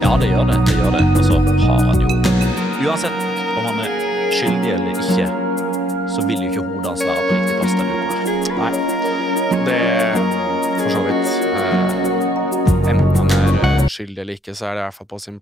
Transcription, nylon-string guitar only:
0, 0, Header, 1, 2, 480
1, 0, Start_track
1, 0, Key_signature, 6, "major"
1, 0, Tempo, 631579
1, 30, Time_signature, 4, 2, 24, 8
1, 10550, End_track
2, 0, Start_track
2, 0, Title_t, "Nylon-string guitar"
2, 0, Program_c, 0, 24
2, 18, Note_on_c, 0, 54, 102
2, 30, Note_on_c, 0, 59, 84
2, 36, Note_on_c, 0, 63, 87
2, 41, Note_on_c, 0, 82, 107
2, 1676, Note_off_c, 0, 54, 0
2, 1682, Note_off_c, 0, 59, 0
2, 1685, Note_off_c, 0, 63, 0
2, 1688, Note_off_c, 0, 82, 0
2, 1704, Note_on_c, 0, 54, 96
2, 1706, Note_on_c, 0, 58, 84
2, 1712, Note_on_c, 0, 59, 82
2, 1713, Note_on_c, 0, 63, 85
2, 1717, Note_on_c, 0, 68, 109
2, 1919, Note_off_c, 0, 54, 0
2, 1921, Note_off_c, 0, 58, 0
2, 1922, Note_off_c, 0, 59, 0
2, 1924, Note_off_c, 0, 63, 0
2, 1925, Note_off_c, 0, 68, 0
2, 1938, Note_on_c, 0, 54, 64
2, 1946, Note_on_c, 0, 58, 64
2, 1950, Note_on_c, 0, 61, 59
2, 1957, Note_on_c, 0, 65, 60
2, 1962, Note_on_c, 0, 70, 70
2, 3356, Note_off_c, 0, 54, 0
2, 3360, Note_off_c, 0, 58, 0
2, 3362, Note_off_c, 0, 61, 0
2, 3366, Note_off_c, 0, 65, 0
2, 3368, Note_off_c, 0, 70, 0
2, 3383, Note_on_c, 0, 54, 81
2, 3387, Note_on_c, 0, 58, 79
2, 3390, Note_on_c, 0, 61, 77
2, 3395, Note_on_c, 0, 65, 77
2, 3395, Note_on_c, 0, 68, 92
2, 3839, Note_off_c, 0, 54, 0
2, 3840, Note_off_c, 0, 58, 0
2, 3842, Note_off_c, 0, 61, 0
2, 3844, Note_off_c, 0, 65, 0
2, 3844, Note_off_c, 0, 68, 0
2, 3859, Note_on_c, 0, 54, 83
2, 3865, Note_on_c, 0, 58, 77
2, 3871, Note_on_c, 0, 61, 74
2, 3875, Note_on_c, 0, 65, 74
2, 3883, Note_on_c, 0, 70, 91
2, 5517, Note_off_c, 0, 54, 0
2, 5519, Note_off_c, 0, 58, 0
2, 5523, Note_off_c, 0, 61, 0
2, 5525, Note_off_c, 0, 65, 0
2, 5528, Note_off_c, 0, 70, 0
2, 5544, Note_on_c, 0, 54, 78
2, 5549, Note_on_c, 0, 61, 71
2, 5550, Note_on_c, 0, 58, 74
2, 5554, Note_on_c, 0, 65, 74
2, 5559, Note_on_c, 0, 68, 91
2, 5760, Note_off_c, 0, 54, 0
2, 5761, Note_off_c, 0, 58, 0
2, 5762, Note_off_c, 0, 61, 0
2, 5764, Note_off_c, 0, 65, 0
2, 5766, Note_off_c, 0, 68, 0
2, 5777, Note_on_c, 0, 54, 71
2, 5784, Note_on_c, 0, 58, 64
2, 5791, Note_on_c, 0, 61, 62
2, 5794, Note_on_c, 0, 65, 65
2, 5802, Note_on_c, 0, 70, 76
2, 7196, Note_off_c, 0, 54, 0
2, 7199, Note_off_c, 0, 58, 0
2, 7202, Note_off_c, 0, 61, 0
2, 7204, Note_off_c, 0, 65, 0
2, 7208, Note_off_c, 0, 70, 0
2, 7221, Note_on_c, 0, 54, 88
2, 7226, Note_on_c, 0, 58, 82
2, 7226, Note_on_c, 0, 61, 77
2, 7230, Note_on_c, 0, 65, 81
2, 7234, Note_on_c, 0, 68, 97
2, 7678, Note_off_c, 0, 54, 0
2, 7679, Note_off_c, 0, 58, 0
2, 7681, Note_off_c, 0, 61, 0
2, 7682, Note_off_c, 0, 65, 0
2, 7684, Note_off_c, 0, 68, 0
2, 7697, Note_on_c, 0, 54, 91
2, 7704, Note_on_c, 0, 58, 78
2, 7709, Note_on_c, 0, 61, 77
2, 7715, Note_on_c, 0, 77, 77
2, 7722, Note_on_c, 0, 70, 96
2, 8880, Note_off_c, 0, 54, 0
2, 8884, Note_off_c, 0, 58, 0
2, 8886, Note_off_c, 0, 61, 0
2, 8890, Note_off_c, 0, 77, 0
2, 8893, Note_off_c, 0, 70, 0
2, 8899, Note_on_c, 0, 54, 85
2, 8906, Note_on_c, 0, 58, 79
2, 8910, Note_on_c, 0, 61, 78
2, 8923, Note_on_c, 0, 70, 91
2, 9597, Note_off_c, 0, 54, 0
2, 9600, Note_off_c, 0, 58, 0
2, 9602, Note_off_c, 0, 61, 0
2, 9609, Note_off_c, 0, 70, 0
2, 9616, Note_on_c, 0, 54, 76
2, 9622, Note_on_c, 0, 58, 70
2, 9629, Note_on_c, 0, 61, 68
2, 9635, Note_on_c, 0, 53, 69
2, 9640, Note_on_c, 0, 70, 83
2, 10550, Note_off_c, 0, 53, 0
2, 10550, Note_off_c, 0, 54, 0
2, 10550, Note_off_c, 0, 58, 0
2, 10550, Note_off_c, 0, 61, 0
2, 10550, Note_off_c, 0, 70, 0
2, 10550, End_track
0, 0, End_of_file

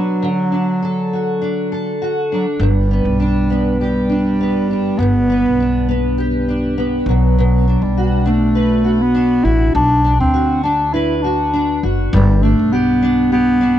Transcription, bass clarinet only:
0, 0, Header, 1, 2, 480
1, 0, Start_track
1, 0, Key_signature, 1, "major"
1, 0, Tempo, 595238
1, 179, Time_signature, 4, 2, 24, 8
1, 11118, End_track
2, 0, Start_track
2, 0, Title_t, "Bass clarinet"
2, 0, Program_c, 0, 71
2, 0, Note_on_c, 0, 54, 86
2, 1600, Note_off_c, 0, 54, 0
2, 1882, Note_on_c, 0, 54, 66
2, 1986, Note_off_c, 0, 54, 0
2, 2116, Note_on_c, 0, 55, 86
2, 3038, Note_off_c, 0, 55, 0
2, 3061, Note_on_c, 0, 55, 85
2, 4018, Note_on_c, 0, 59, 96
2, 4030, Note_off_c, 0, 55, 0
2, 4980, Note_off_c, 0, 59, 0
2, 5708, Note_on_c, 0, 54, 83
2, 6315, Note_on_c, 0, 55, 84
2, 6327, Note_off_c, 0, 54, 0
2, 6671, Note_on_c, 0, 57, 88
2, 6683, Note_off_c, 0, 55, 0
2, 7269, Note_on_c, 0, 59, 96
2, 7281, Note_off_c, 0, 57, 0
2, 7615, Note_on_c, 0, 64, 99
2, 7627, Note_off_c, 0, 59, 0
2, 7858, Note_off_c, 0, 64, 0
2, 7865, Note_on_c, 0, 62, 107
2, 8209, Note_off_c, 0, 62, 0
2, 8226, Note_on_c, 0, 60, 91
2, 8553, Note_off_c, 0, 60, 0
2, 8575, Note_on_c, 0, 62, 90
2, 8817, Note_on_c, 0, 64, 92
2, 8829, Note_off_c, 0, 62, 0
2, 9002, Note_off_c, 0, 64, 0
2, 9002, Note_on_c, 0, 64, 66
2, 9055, Note_on_c, 0, 62, 82
2, 9067, Note_off_c, 0, 64, 0
2, 9538, Note_off_c, 0, 62, 0
2, 9792, Note_on_c, 0, 55, 98
2, 10024, Note_on_c, 0, 57, 91
2, 10036, Note_off_c, 0, 55, 0
2, 10261, Note_on_c, 0, 59, 102
2, 10273, Note_off_c, 0, 57, 0
2, 10736, Note_off_c, 0, 59, 0
2, 10741, Note_on_c, 0, 59, 103
2, 11118, Note_off_c, 0, 59, 0
2, 11118, End_track
0, 0, End_of_file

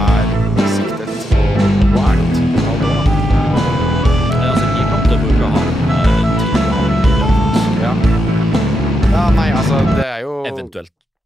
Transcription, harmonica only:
0, 0, Header, 1, 2, 480
1, 0, Start_track
1, 0, Tempo, 497512
1, 68, Time_signature, 4, 2, 24, 8
1, 9675, End_track
2, 0, Start_track
2, 0, Title_t, "Harmonica"
2, 0, Program_c, 0, 22
2, 2727, Note_on_c, 0, 74, 91
2, 2951, Note_off_c, 0, 74, 0
2, 2958, Note_on_c, 0, 67, 87
2, 3424, Note_on_c, 0, 71, 89
2, 3439, Note_off_c, 0, 67, 0
2, 3896, Note_on_c, 0, 74, 89
2, 3911, Note_off_c, 0, 71, 0
2, 4151, Note_on_c, 0, 76, 101
2, 4165, Note_off_c, 0, 74, 0
2, 5082, Note_off_c, 0, 76, 0
2, 5689, Note_on_c, 0, 76, 98
2, 5835, Note_off_c, 0, 76, 0
2, 5855, Note_on_c, 0, 71, 94
2, 5998, Note_off_c, 0, 71, 0
2, 6015, Note_on_c, 0, 76, 88
2, 6162, Note_on_c, 0, 71, 79
2, 6176, Note_off_c, 0, 76, 0
2, 6329, Note_on_c, 0, 76, 89
2, 6343, Note_off_c, 0, 71, 0
2, 6475, Note_off_c, 0, 76, 0
2, 6480, Note_on_c, 0, 71, 84
2, 6639, Note_on_c, 0, 76, 84
2, 6654, Note_off_c, 0, 71, 0
2, 6798, Note_on_c, 0, 71, 96
2, 6812, Note_off_c, 0, 76, 0
2, 6970, Note_on_c, 0, 69, 101
2, 6985, Note_off_c, 0, 71, 0
2, 7427, Note_off_c, 0, 69, 0
2, 9522, Note_on_c, 0, 76, 88
2, 9675, Note_off_c, 0, 76, 0
2, 9675, End_track
0, 0, End_of_file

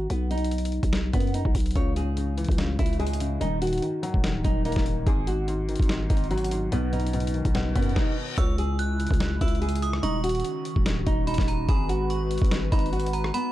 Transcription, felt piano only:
0, 0, Header, 1, 2, 480
1, 0, Start_track
1, 0, Tempo, 413793
1, 116, Time_signature, 4, 2, 24, 8
1, 15676, End_track
2, 0, Start_track
2, 0, Title_t, "Felt piano"
2, 0, Program_c, 0, 0
2, 2043, Note_on_c, 0, 49, 94
2, 2255, Control_c, 0, 64, 127
2, 2256, Note_off_c, 0, 49, 0
2, 2274, Note_on_c, 0, 49, 76
2, 2496, Note_off_c, 0, 49, 0
2, 2514, Note_on_c, 0, 49, 84
2, 2756, Note_on_c, 0, 52, 81
2, 2982, Note_off_c, 0, 49, 0
2, 2999, Note_on_c, 0, 49, 85
2, 3477, Note_on_c, 0, 56, 82
2, 3699, Note_off_c, 0, 49, 0
2, 3716, Note_on_c, 0, 49, 82
2, 3955, Note_on_c, 0, 51, 98
2, 3956, Note_off_c, 0, 49, 0
2, 3956, Note_off_c, 0, 52, 0
2, 3957, Note_off_c, 0, 56, 0
2, 3972, Control_c, 0, 64, 0
2, 4164, Control_c, 0, 64, 127
2, 4177, Note_off_c, 0, 51, 0
2, 4194, Note_on_c, 0, 51, 78
2, 4415, Note_off_c, 0, 51, 0
2, 4432, Note_on_c, 0, 51, 80
2, 4672, Note_on_c, 0, 54, 83
2, 4894, Note_off_c, 0, 51, 0
2, 4912, Note_on_c, 0, 51, 86
2, 5399, Note_on_c, 0, 58, 85
2, 5615, Note_off_c, 0, 51, 0
2, 5632, Note_on_c, 0, 51, 77
2, 5874, Note_off_c, 0, 51, 0
2, 5874, Note_off_c, 0, 54, 0
2, 5877, Note_on_c, 0, 44, 99
2, 5878, Note_off_c, 0, 58, 0
2, 5892, Control_c, 0, 64, 0
2, 6074, Control_c, 0, 64, 127
2, 6099, Note_off_c, 0, 44, 0
2, 6116, Note_on_c, 0, 44, 75
2, 6337, Note_off_c, 0, 44, 0
2, 6354, Note_on_c, 0, 44, 83
2, 6595, Note_on_c, 0, 51, 82
2, 6815, Note_off_c, 0, 44, 0
2, 6832, Note_on_c, 0, 44, 96
2, 7319, Note_on_c, 0, 54, 82
2, 7536, Note_off_c, 0, 44, 0
2, 7553, Note_on_c, 0, 44, 82
2, 7795, Note_off_c, 0, 44, 0
2, 7796, Note_off_c, 0, 51, 0
2, 7798, Note_off_c, 0, 54, 0
2, 7799, Note_on_c, 0, 47, 89
2, 7810, Control_c, 0, 64, 0
2, 8008, Control_c, 0, 64, 127
2, 8017, Note_off_c, 0, 47, 0
2, 8034, Note_on_c, 0, 47, 77
2, 8259, Note_off_c, 0, 47, 0
2, 8276, Note_on_c, 0, 47, 79
2, 8518, Note_on_c, 0, 51, 76
2, 8735, Note_off_c, 0, 47, 0
2, 8753, Note_on_c, 0, 47, 92
2, 9251, Control_c, 0, 64, 0
2, 9714, Note_off_c, 0, 47, 0
2, 9717, Note_off_c, 0, 51, 0
2, 15676, End_track
0, 0, End_of_file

